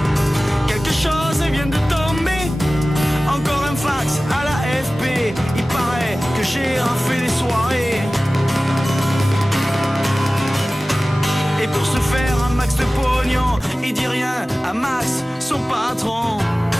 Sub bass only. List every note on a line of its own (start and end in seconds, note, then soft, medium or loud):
0.05 0.89 G#1 loud
1.54 1.74 A#1 medium
1.75 2.59 A#1 medium
2.60 3.44 A#1 medium
3.45 4.29 G#1 medium
4.31 4.72 A#1 loud
4.73 5.14 C#2 loud
5.16 5.99 A#1 medium
6.01 6.84 A#1 loud
6.86 7.69 G#1 medium
8.35 8.54 A#1 loud
8.56 9.40 A#1 loud
9.41 10.25 A#1 loud
10.26 11.10 G#1 loud
11.97 12.80 A#1 loud
12.82 13.61 A#1 loud